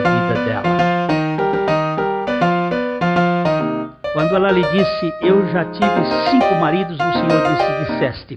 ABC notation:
X:1
M:4/4
L:1/8
Q:1/4=203
K:Cm
V:1 name="Grand piano"
[F,Ff]2 [=B,=Bd]2 [F,Ff] [F,Ff]2 [E,Ee]- | [E,Ee] [G,GB] [G,GB] [E,Ee]2 [G,GB]2 [=B,=Bd] | [F,Ff]2 [=B,=Bd]2 [F,Ff] [F,Ff]2 [E,Ee] | z3 d e G B d |
e6 z [FAcf] | [CGc] [EBce] [Ff] [Gdeg]3 z [Ff] | [CEGc] [EBce] [Ff] [Gdeg]3 z2 |]
V:2 name="Grand piano"
z8 | z8 | z8 | [C,B,E] z6 z |
z3 [F,A,E]4- [F,A,E] | [C,B,E] z6 z | [C,B,] z4 [C,B,E] z2 |]